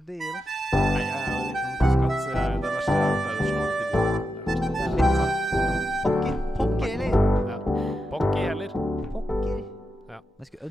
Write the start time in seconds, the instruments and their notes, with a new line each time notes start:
0.20 bandoneon B5
0.33 bandoneon G5
0.46 bandoneon A5
0.72 grand piano G1 G2 D3 G3 B3 G4, upright bass G1
1.27 grand piano D2 D3 G3 B3 G4, upright bass D2
1.54 bandoneon G5
1.80 grand piano C2 C3 E3 G3 C4 G4, upright bass C2, bandoneon F#5
2.09 bandoneon E5
2.34 grand piano G1 G2 E3 G3 C4 G4, upright bass G1, bandoneon E5
2.62 bandoneon D5
2.87 upright bass G1, grand piano G1 G2 D3 G3 B3 G4
3.40 grand piano D2 D3 G3 B3 G4, upright bass D2
3.93 grand piano A1 A2 E3 A3 C4 A4, upright bass A1
4.46 grand piano E1 E2 E3 A3 C4 A4, upright bass E1, bandoneon A5
4.62 bandoneon G5
4.74 bandoneon A5
4.79 upright bass A1, grand piano A1
4.85 upright bass A#1, grand piano A#1
4.92 upright bass B1, grand piano B1
4.99 upright bass C2, grand piano C2 C3 E3 G3 C4 G4, bandoneon G5
5.52 upright bass G1, grand piano G1 G2 E3 G3 C4 G4
6.05 upright bass D2, grand piano D2 D3 F#3 A3 D4 A4
6.60 upright bass A1, grand piano A1 A2 F#3 A3 D4 A4
6.93 upright bass E1, grand piano E2
6.99 upright bass F1, grand piano F2
7.06 upright bass F#1, grand piano F#2
7.12 grand piano G1 G2 G3 B3 D4 A4, upright bass G1
7.66 grand piano D2 D3 G3 B3 D4 A4, upright bass D2
8.20 grand piano G1 G2 G3 B3 D4 A4, upright bass G1
8.74 grand piano D2 D3 F#3 C4 D4 A4, upright bass D2
9.29 upright bass G1, grand piano G2 B3 G4 A4